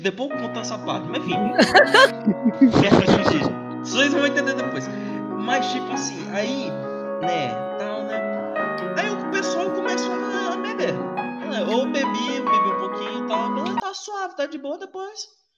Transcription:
grand piano
0.30 B1 D#5
0.58 B3
0.83 D#4
1.09 F#4
1.31 B4 F#5
1.59 F#4
1.78 C#2 E5
2.04 A#3
2.28 C#4
2.51 E4
2.73 A#4
2.97 C#5
3.18 B1 D#5
3.45 B3
3.68 D#4
3.91 F#4
4.12 B4 C#5
4.39 F#4
4.59 C2 D#5
4.85 G#3
5.08 D#4
5.30 F#4
5.49 G#4 F#5
5.75 F#4
5.90 C#2 G#5
6.18 G#3
6.40 C#4
6.62 E4
6.83 G#4
7.05 C#5
7.23 G#4 F#5
7.49 C#5
7.71 G#4
7.93 C#4
8.12 G#3 E5
8.37 G#2
8.56 D#2 D#5
8.80 F#3
9.02 B3
9.23 D#4
9.42 F#4 C#5
9.66 D#4
9.85 B3 B4
10.11 D#4
10.33 F#4
10.55 B3
10.78 F#3
11.00 D#3
11.17 E2 G#5
11.42 G#3
11.63 B3
11.84 D#4
12.04 G#4 B5
12.28 B4
12.47 D#5 C#6
12.71 B4
12.92 G#4
13.14 B3
13.33 G#3 B5
13.58 B2

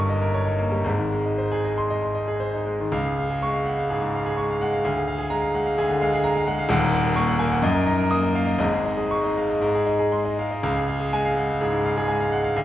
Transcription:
grand piano
Already playing: G1 G2 G3 A#3 D#4 A#4 C#5 D#5 C#6
0.09 D#5
0.22 A#4
0.34 C#5
0.46 D#4
0.58 A#3
0.72 G3
0.84 G#1 G#2
0.98 D#3
1.12 G#3
1.25 D#4
1.38 C5
1.52 G#4
1.65 D#5
1.78 C6
1.90 D#5
2.03 C6
2.15 D#5
2.28 G#4
2.40 C5
2.54 D#4
2.65 G#3
2.80 D#3
2.92 C#2 F5
3.05 G#4
3.18 F5
3.30 G#4
3.42 G#3 C#6
3.54 F5
3.66 G#3 F#5
3.79 F5
3.90 G#2 G#4
4.02 G#2
4.15 F5
4.26 G#4
4.37 G#3 C#6
4.50 F5
4.61 G#3 F#5
4.73 F5
4.85 D2 F5
4.97 G#4
5.08 F5
5.18 G#4
5.30 G#3 A#5
5.42 F5
5.54 G#3 F#5
5.66 F5
5.78 D2 G#4
5.89 D3
6.01 G#3 F5
6.13 G#4
6.24 G#3 A#5
6.35 F5
6.47 G#3 F#5
6.59 F5
6.69 D#1 D#2 F#5
6.82 A#4
6.94 F#5
7.05 A#4
7.16 A#3 C#6
7.28 F#5
7.39 A#3 G#5
7.51 F#5
7.62 F#2 D#5
7.75 A#4
7.86 D#4 D#5
7.98 A#4
8.11 A#3 D#6
8.23 D#4 D#5
8.35 A#3 F5
8.47 D#5
8.58 G#1 G#2 D#5
8.73 G#4
8.85 D#4 D#5
8.97 G#4
9.11 G#3 C#6
9.24 D#4 D#5
9.37 G#3 F5
9.50 D#5
9.61 G#2 D#5
9.75 G#4
9.86 D#4 D#5
9.99 G#4
10.12 G#3 C6
10.25 D#4 D#5
10.39 G#3 F5
10.51 D#5
10.63 C#2 F5
10.76 G#4
10.88 F5
11.00 G#4
11.13 G#3 G#5
11.25 F5
11.37 G#3 F#5
11.49 F5
11.61 G#2 G#4
11.73 G#2
11.85 F5
11.97 G#4
12.08 G#3 G#5
12.20 F5
12.32 G#3 F#5
12.44 F5
12.56 D2 F5

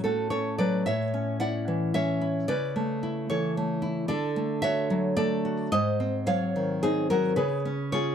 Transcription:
nylon-string guitar
Already playing: A2 C#4
0.04 A3 F#4 A4
0.30 C#4 A4 C#5
0.58 F#3 B4 D5
0.86 A2 C#5 E5
1.14 C#4
1.40 E4 D5 F#5
1.68 E3
1.94 C#4 C#5 E5
2.21 E4
2.48 C#3 B4 D5
2.76 A3
3.03 E4
3.30 E3 A4 C#5
3.57 A3
3.82 E4
4.08 D3 A4 D5
4.36 A3
4.62 F#4 C#5 E5
4.90 F#3
5.17 A3 A4 D5
5.45 F#4
5.72 G#2 C5 D#5
6.00 C4
6.26 F#3 C#5 F5
6.56 D#3
6.83 C4 D#4 G#4
7.10 F#3 F#4 A#4
7.36 C#3 G#4 B4
7.65 C#4
7.92 F4 G#4 C#5

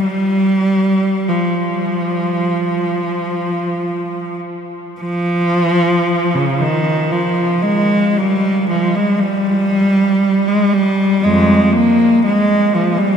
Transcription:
cello
0.05 G3
1.28 F3
5.01 F3
6.35 C#3
6.60 D#3
7.11 F3
7.62 G#3
8.18 G3
8.69 F3
8.95 G#3
9.20 G3
10.47 G#3
10.73 G3
11.23 F2 G#3
11.73 A#3
12.25 G#3
12.75 F3
12.98 G3

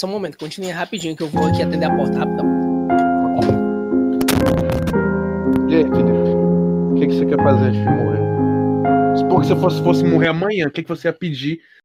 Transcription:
grand piano
1.33 F2 G#5
1.89 G#3 F4 G5
2.42 C4 F4
2.90 C4 F4 F5
3.39 G#3 F4
3.91 C4 F4
4.41 E2 C5
4.93 G3 G4 A#4
5.45 C4 G4
5.92 F2 G#4
6.42 F3 G#4
6.90 C4 G#4
7.39 G#2 G#5
7.87 D#3 G#4 G5
8.37 C4 G#4
8.85 C4 G#4 F5
9.37 D#3 G#4
9.85 C4 G#4

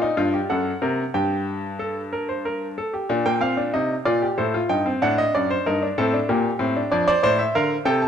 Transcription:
grand piano
Already playing: D5
0.02 D#4
0.17 G2 F4
0.34 G4
0.50 F#2 A4 F#5
0.82 C3 A#4
1.14 G2 G4 G5
1.79 A4
2.13 A#4
2.29 C5
2.45 A#4
2.78 A4
2.93 G4
3.09 A#2 D4
3.26 A#3 G5
3.41 C4 F5
3.57 D4
3.74 C3 D#4 D#5
4.05 A#2 F4 D5
4.22 G4
4.38 A2 A4 C5
4.54 F4
4.69 G2 D#4 G5
4.86 C4
5.02 A2 D4 F#5
5.18 D#5
5.35 F#2 D5
5.51 C5
5.66 G2 D#4 A#4
5.82 D4
5.98 A2 C4 A4
6.14 D4
6.29 A#2 A#3 G4
6.59 A2 C4
6.76 D4
6.92 F2 D4 D5
7.07 C5 D5
7.23 A2 C5 D5
7.39 E5
7.55 D3 A#4 F5
7.85 C3 A4 G5
8.02 A5

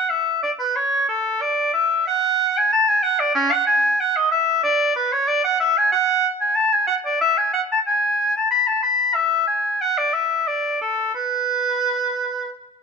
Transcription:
oboe
Already playing: F#5
0.10 E5
0.43 D5
0.59 B4
0.76 C#5
1.09 A4
1.41 D5
1.74 E5
2.07 F#5
2.57 G#5
2.72 A5
2.89 G#5
3.03 F#5
3.20 D5
3.35 C#4
3.52 F#5
3.67 G#5
4.00 F#5
4.16 D#5
4.31 E5
4.63 D5
4.96 B4
5.12 C#5
5.28 D5
5.44 F#5
5.60 E5
5.78 G#5
5.92 F#5
6.41 G#5
6.56 A5
6.73 G#5
6.87 F#5
7.05 D5
7.21 E5
7.38 G#5
7.53 F#5
7.72 A5
7.87 G#5
8.37 A5
8.51 B5
8.67 A5
8.83 B5
9.15 E5
9.47 G#5
9.81 F#5
9.98 D5
10.14 E5
10.47 D5
10.81 A4
11.15 B4

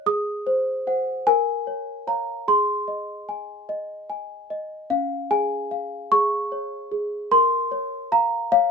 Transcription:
celesta
0.06 G#4 D#6
0.47 C5
0.87 C5 F#5
1.27 A#4 G#5
1.67 C#5
2.07 C#5 F5 A#5
2.48 G#4 C6
2.88 D#5
3.29 G#5
3.69 D#5
4.10 G#5
4.50 D#5
4.90 C#4 F5
5.31 G#4 G#5
5.71 F5
6.12 G#4 C#6
6.52 C#5
6.92 G#4
7.31 A#4 C6
7.71 C#5
8.12 F5 A#5
8.52 C#5 F5

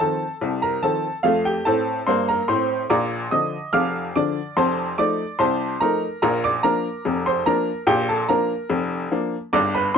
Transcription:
upright piano
0.00 D#3 F3 C4 A4 A5
0.41 C2 C3
0.62 A#4 A#5
0.83 D#3 F3 C4 A4 A5
1.23 F2 A3 F4 F5
1.45 G4 G5
1.65 A2 C4 A4 A5
2.07 G2 A#3 C5 C6
2.28 A#4 A#5
2.48 A2 C4 C5 C6
2.90 A#1 A#2 D5 A#5 D6
3.31 D3 F3 D4 D#5 D#6
3.73 F1 F2 F5 D6 F6
4.16 D3 F3 D4 D5 D6
4.57 F1 F2 C5 A5 C6
4.98 F3 A3 D#4 D5 D6
5.39 C2 C3 C5 A5 C6
5.80 F3 A3 D#4 A#4 A#5
6.22 A#1 A#2 A#4 A#5
6.44 D5 D6
6.63 F3 A#3 D4 A#4 A#5
7.05 F1 F2
7.26 C5 C6
7.46 F3 A#3 D4 A#4 A#5
7.87 A#1 A#2 G4 G5
8.09 A4 A5
8.29 F3 A#3 D4 A#4 A#5
8.70 F1 F2
9.11 F3 A#3 D4
9.53 G1 G2 D5 D6
9.75 B4 B5

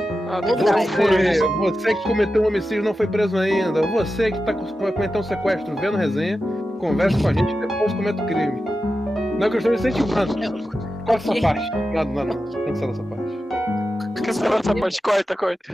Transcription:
grand piano
Already playing: G#4 D#5
0.09 F2
0.43 G#4 F5
0.58 G#3 D#4 F4
0.92 C5 G#5
1.07 C2 D#5 A#5
1.41 D#5 C6
1.55 G#3 D#4 F4
1.88 C#5 A#5
2.05 C#2 C#3 B4 G#5
2.54 B3 C#4 E4
3.01 F#2
3.50 G#3 A#3 D#4 E4 F#4 C#5 A#5
3.83 B4 G#5
3.99 B1
4.32 G#4 F5
4.47 A#3 B3 C#4 D#4
4.79 F#4 D#5
4.96 F#1 A#4 F5
5.29 A#4 F#5
5.44 A#3 B3 C#4 D#4
5.77 B4 G#5
5.92 G#2
6.41 G#3 A#3 B3 C#4 F#4
6.89 C#2 F3
7.37 A3 B3 C#4 F4 C#5 A5
7.70 C#5 G#5
7.86 F#2 A#3
8.19 G#4 F5
8.34 G#3 A#3 D#4 F#4 A#4 F#5
8.66 G#4 F5
8.83 C#2
9.06 D5
9.16 F#4 D#5
9.30 G#3 A#3 D#4 F#4
9.64 F#4 C#5
9.79 B1
10.26 A3 B3 C#4 D#4
10.75 F#1
11.24 A3 B3 C#4 D#4
11.56 F5
11.73 C#2 G#4 C5 D#5
12.21 C4 C#4 F4
12.54 F4 G#4 C#5
12.69 G#1
13.17 C4 C#4 F4
13.51 A#4 B4 F#5
13.67 G#2
14.15 G#3 A#3 B3 F#4
14.64 C#2 F3

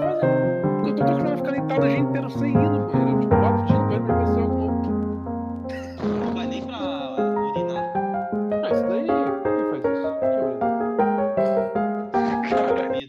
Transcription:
grand piano
0.02 D#5
0.22 C3 D#3 C5
0.43 F3
0.63 D3 G3
0.83 G#3
1.00 C#3 A#3 C#5 F5
1.20 F3
1.39 C4
1.58 D#3
1.77 C#3 C#4 A#4 C#5
1.96 C3
2.35 A#2
2.55 G#2 C4 G#4 F5
2.93 C3 A#3
3.13 G#3
3.31 G2 A#3 A#4 G5
3.69 G#2 C4
3.90 A#2
4.09 F2 A#3 G#4 F5
4.28 G#3
4.49 C4
4.68 A#3
4.88 G#3
5.26 A#3
5.64 C4
6.03 G#3
6.21 A#3
6.43 C4
6.80 C#4
6.99 C4
7.17 G#3 G#4 F5
7.36 A#5
7.56 F3 C5
7.76 G#5
7.95 G3 G5
8.14 F5
8.32 G#3
8.52 D#5
8.71 A#3 A#4 C#5
8.83 C#5
9.09 C#4 G#4 F5
9.27 G4
9.45 D#4 G#4 C5
9.84 C#4 A#4 C#5
10.04 D#5
10.22 C4 C5 E5
10.42 G#4
10.61 A#3 G4 F5
10.80 G#4
10.99 G#3 A#4 G5
11.18 C#5
11.37 G3 C5 E5
11.57 A#4
11.75 G#3 G#4 F5
12.14 A#3 G4 G5
12.32 G#5
12.51 C4 G#4 F5
12.70 A#4
12.90 C5

